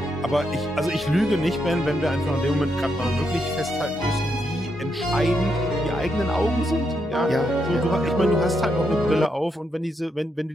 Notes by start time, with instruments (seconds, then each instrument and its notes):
Already playing: double bass section F#1, cello section F#4
0.01 harp F#2, viola section D#4 G#4, violin section G#4 G#5
0.17 harp G#4
0.28 violin section A#4
0.34 harp D#4, cello section D#4, viola section D#4 G#4, violin section C5 G#5
0.51 harp G#3
0.68 harp D#4
0.85 harp G#3, violin section D#5
1.01 double bass section F1, harp F2, cello section C#4, viola section C#4 G#4, violin section C#5 G#5
1.18 harp G#4, violin section B4
1.35 harp C#4, cello section F4
1.51 harp G#3, violin section A#4
1.68 harp C#4, viola section C#4 G#4, violin section G#4 G#5
1.85 harp G#3
2.01 double bass section F#1, harp F#2, viola section C#4 F#4, cello section D#4, violin section A#4 A#5
2.18 harp A#4
2.26 violin section B4
2.32 cello section C#4, viola section C#4 F#4, harp F#4, violin section C#5 A#5
2.51 harp F#3
2.66 viola section C#4 F#4, harp F#4, violin section C#5 A#5
2.83 harp F#3
2.99 double bass section F#1, harp F#2, viola section A#3 D#4, cello section F#4, violin section D#5 A#5
3.17 harp A#4
3.25 violin section F5
3.33 harp D#4
3.50 harp F#3
3.66 cello section D#4, harp D#4, violin section F#5
3.84 harp F#3
4.00 double bass section G#1, harp G#2, viola section G#3 F4, cello section C#4, violin section G#5 B5
4.17 harp B4
4.34 cello section B3, harp F4
4.51 harp F3
4.67 harp F4, cello section G#4
4.84 harp F3
5.01 double bass section A1, harp A2, viola section D#3 F4, cello section F4, violin section F5 C6
5.18 harp D#4 C5, violin section C#5
5.36 double bass section A#1, harp A#2, viola section D#3 F#4, violin section A#5
5.53 harp D#4 A#4, violin section B4
5.70 double bass section A#1, harp A#2, viola section D3 G#4, cello section D4, violin section A#4 A#5
5.88 harp D4 A#4
5.97 violin section F4
6.06 double bass section D#2, harp D#3, viola section D#3 F#4, cello section D#4, violin section F#4 A#5
6.23 harp F#4
6.41 viola section B3, harp A#4
6.59 viola section A#3, harp D#4
6.76 harp A#4
6.94 harp D#3 D#4, viola section G#3
6.99 harp F#3
7.03 harp D#4
7.08 french horn section F#4 A#4, harp A#4
7.12 double bass section D#2, bassoon A#3, cello section A#3, viola section D#4 F#4, violin section A#4 F#5, clarinet A#4, oboe F#5
7.40 bassoon B3, cello section B3
7.48 cello section C#4, bassoon C#4, violin section G#4, oboe F5
7.74 cello section B3, bassoon B3
7.82 bassoon A#3, cello section A#3, violin section F#4, clarinet C#5, oboe D#5
7.99 harp D#3
8.03 harp F3
8.08 harp F4
8.12 harp B4, violin section B4
8.17 cello section G#3, bassoon G#3, french horn section F4 B4, viola section F4 G#4, violin section B4 F5, clarinet B4, oboe D#5
8.34 bassoon F#3, cello section F#3
8.52 clarinet A#4, violin section A#4
8.69 cello section F3, bassoon F3, clarinet G#4
8.87 cello section G#3, bassoon G#3, violin section G#4, clarinet C#5
9.02 harp D3, clarinet B4
9.07 harp F3
9.11 harp F4
9.16 harp G#4
9.20 double bass section D2, cello section A#3, bassoon A#3, french horn section F4 G#4, violin section A#4, clarinet A#4, oboe D5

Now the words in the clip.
Aber ich, also ich lüge nicht, Ben, wenn wir einfach in dem Moment gerade mal wirklich festhalten müssen, wie entscheidend die eigenen Augen sind. Ja, ja so ja, du, ja. ich meine, du hast halt auch eine Brille auf und wenn diese, wenn wenn du